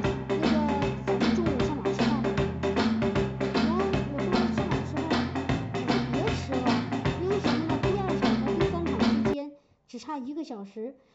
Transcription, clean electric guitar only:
X:1
M:4/4
L:1/8
Q:"Swing" 1/4=154
K:C
V:1 name="Clean electric guitar" clef=bass
[C,G,] [C,G,] [C,A,] [C,G,] [C,G,] [C,G,] [C,A,] [C,G,] | [C,G,] [C,G,] [C,A,] [C,G,] [C,G,] [C,G,] [C,A,] [C,G,] | [C,G,] [C,G,] [C,A,] [C,G,] [C,G,] [C,G,] [C,A,] [C,G,] | [F,,C,] [F,,C,] [F,,D,] [F,,C,] [F,,C,] [F,,C,] [F,,D,] [F,,C,] |
[F,,C,] [F,,C,] [F,,D,] [F,,C,] [F,,C,] [F,,C,] [F,,D,] [F,,C,] | [C,G,] [C,G,] [C,A,] [C,G,] [C,G,] [C,G,] [C,A,] [C,G,] |]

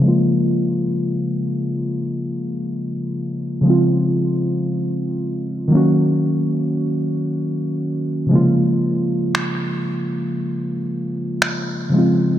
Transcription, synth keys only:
X:1
M:4/4
L:1/8
Q:1/4=58
K:Bbm
V:1 name="Synth keys" clef=bass
[D,F,A,B,F]6- [D,F,A,B,F] [D,F,A,CF]- | [D,F,A,CF]3 [E,G,B,DG]4- [E,G,B,DG] | [C,D,F,A,B,F]6- [C,D,F,A,B,F] [D,F,A,CF] |]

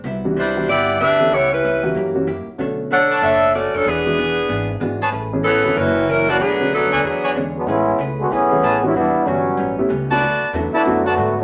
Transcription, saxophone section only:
X:1
M:4/4
L:1/8
Q:"Swing" 1/4=188
K:A
V:1 name="Saxophone section"
z2 [=G,DE=c]2 [B,E=Gd]2 [DGBe]2 | [B,E=Gc] [=G,CEB]3 z4 | z2 [DAcf]2 [DAce]2 [A,CFd] [F,CDA] | [E,B,DG]6 z2 |
z2 [E,B,CA]2 [F,CEB]2 [F,CE^A] [E,^A,CF] | [F,B,DG]2 [F,B,DA]2 [F,B,DG]2 z2 | z8 | z8 |
z8 |]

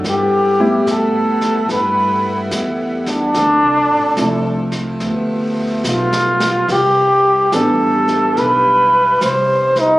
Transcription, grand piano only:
X:1
M:4/4
L:1/8
Q:"Swing" 1/4=72
K:Gdor
V:1 name="Grand piano"
z [G,A,=B,E]3 z4 | z2 [F,A,CE] z4 z | z2 [E,G,=B,D] z4 z |]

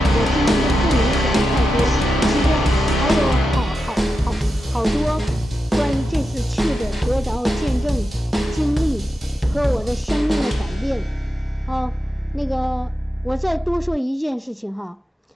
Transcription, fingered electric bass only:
X:1
M:4/4
L:1/8
Q:1/4=138
K:Cm
V:1 name="Fingered electric bass" clef=bass
C,,, C,,, C,,, C,,, C,,,2 C,,, C,,, | C,,,2 C,,, C,,, C,,,2 E,,, C,, | E,,,2 E,,, E,,, G,,, C,, E,,, B,,, | B,,, B,,, B,,, B,,, B,,, B,,, F,,, C,,, |
C,,,2 C,,, C,,, F,,, B,,, C,,, C,, | C,,, C,,, C,,, C,,, C,,, C,,, G,,,2 | C,,,8- | C,,,8 |]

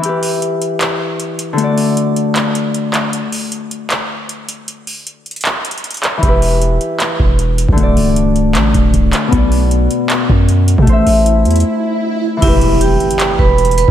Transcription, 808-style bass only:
X:1
M:4/4
L:1/16
Q:1/4=155
K:Em
V:1 name="808-style bass" clef=bass
z16 | z16 | z16 | z16 |
E,,,6 z4 E,,,4- E,,, B,,, | D,,,2 C,,,6 A,,,2 D,,,2 C,,,2 z2 | B,,,6 z4 F,,4- F,, B,, | A,,,2 A,,,4 E,,2 z8 |
E,,,6 z4 E,,,4- E,,, z |]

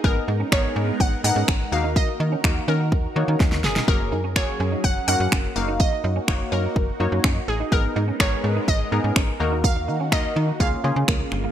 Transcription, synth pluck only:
X:1
M:4/4
L:1/8
Q:1/4=125
K:D#m
V:1 name="Synth pluck"
A2 c2 f f2 e | d3 A3 z G | A2 c2 f f2 e | d3 A3 z G |
A2 c2 d4 | e2 d2 e3 z |]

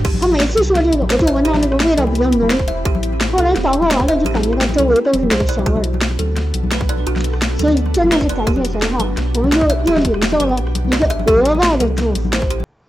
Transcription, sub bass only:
X:1
M:4/4
L:1/8
Q:1/4=171
K:Ador
V:1 name="Sub bass" clef=bass
A,,,3 C,,2 A,,,3 | A,,,3 C,,2 E,,,3 | A,,,3 C,, E,,,4 | A,,,3 C,, z E,,, B,,,2 |
B,,,3 D,,2 B,,,3 | B,,,3 D,,2 F,,,3 | E,,,3 G,,, B,,,4 | E,,,3 G,,, B,,,3 G,,, |
A,,,3 C,,2 A,,,3 |]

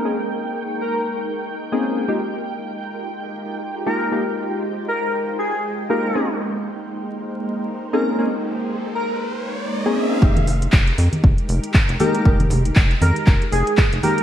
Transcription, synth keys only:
X:1
M:4/4
L:1/16
Q:"Swing 16ths" 1/4=118
K:Fm
V:1 name="Synth keys"
[B,CDEA] z12 [B,CDEA]3 | [A,B,EFG] z12 z [A,B,EFG]2 | [A,B,EFG] z12 z [A,B,EFG]2 | [B,CDEA] z12 z [B,CDEA]2 |
[B,CDEA] z12 [B,CDEA]3 | [A,B,EG] z12 z [A,B,EG]2 | [A,B,EG] z12 z [A,B,EG]2 |]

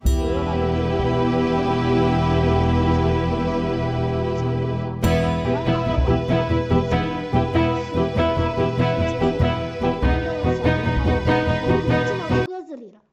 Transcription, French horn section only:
X:1
M:12/8
L:1/16
Q:3/8=96
K:Em
V:1 name="French horn section"
[B,G]24- | [B,G]16- [B,G]6 z2 | z4 [B,G] z4 z [B,G] z4 z [B,G] z4 z [B,G] z | z4 [B,G] z4 z [B,G] z4 z [B,G] z4 z [B,G] z |
z4 [B,F] z4 z [B,F] z4 z [B,F] z4 z [B,F] z |]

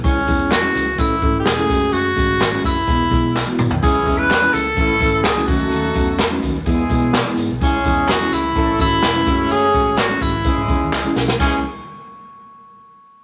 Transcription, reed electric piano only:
X:1
M:4/4
L:1/16
Q:1/4=127
K:C#m
V:1 name="Reed electric piano"
[E,G,CEG] z [E,G,CEG]2 z [E,G,CEG]2 z [E,A,CEA] z [E,A,CEA]2 z [E,A,CEA] [G,A,CF=G^G]2- | [G,A,CF=G^G] z [G,A,CFG]2 z [G,A,CFG]2 z [E,G,B,EG] z [E,G,B,EG]2 z [E,G,B,EF]2 z | [E,G,CEG] z [E,G,CEG]2 z [E,G,CEG]2 z [E,A,CEA] z [E,A,CEA]2 z [E,A,CEF] [F,A,CDF]2- | [F,A,CDF] z [F,A,CDF]2 z [F,A,CDF]2 z [E,G,B,EG] z [E,G,B,EG]2 z [E,G,B,EG]2 z |
[E,G,CEG] z [E,G,CEG]2 z [E,G,CEG]2 z [E,A,CEA] z [E,A,CEF]2 z [E,A,CEB] [G,A,CFG]2- | [G,A,CFG] z [G,A,CFG]2 z [G,A,CFG]2 z [E,G,CEG] z [E,G,CEG]2 z [E,G,CEG]2 z | [G,CEG]2 z12 z2 |]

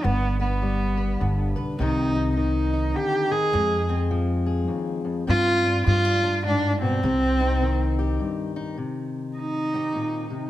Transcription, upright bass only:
X:1
M:3/4
L:1/8
Q:"Swing" 1/4=103
K:Cm
V:1 name="Upright bass" clef=bass
G,,,4 G,,, =B,,, | C,,4 z2 | F,,4 z2 | G,,2 G,,4 |
C,,4 z2 | z6 |]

